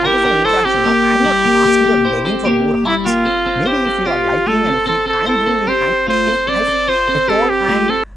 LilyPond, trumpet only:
\new Staff \with { instrumentName = "Trumpet" } { \time 4/4 \key f \major \tempo 4 = 149 g'4 a'8 g'2~ g'8~ | g'2. e'8 f'8~ | f'4 g'4 f'4 a'4 | a'8 a'8 a'4 c''4 c''4 |
d''4 c''4 a'8 g'4 a'8 | }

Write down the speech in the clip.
That is an interaction. Now, I'm not asking or begging for more hearts. Maybe if you are liking and if you, I'm bringing, I'm if if at all i'm